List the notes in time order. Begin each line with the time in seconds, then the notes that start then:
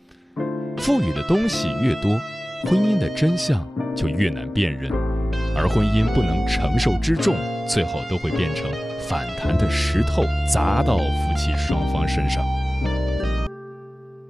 0.36 D3 A3 E4 F4 C5
0.79 C5
1.16 E5
1.35 D5
1.50 D3 A3 E4 F4 C5 E5
2.63 C3 A#3 C4 D#4 C5 D#5
3.76 C3 A#3 D4 D#4 D5
4.90 A1 A2 A3 C4 G4 C5
5.33 C5
5.71 E5
6.04 A2 A3 B3 G4
6.08 B4 F#5
6.12 C4
6.83 F#5
7.16 A#2 A#3 C#4 G#4 C5 F5
8.30 A#2 A#3 C#4 G#4
8.34 C#5
8.73 D#5
9.11 F5
9.29 E5
9.43 D2 D3 A3 E4 F4 C5
10.23 F5
10.56 D3 A3 D4 F4 A#4
10.66 B4
10.99 G5
11.36 F5
11.55 F5
11.69 C2 C3 G3 D4 D#4 A#4
11.74 G5
12.81 C3 G3 C4 D#4 A#4
12.86 D5
13.23 A#1 D#5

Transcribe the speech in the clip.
赋予的东西越多，婚姻的真相就越难辨认，而婚姻不能承受之重，最后都会变成反弹的石头砸到夫妻双方身上。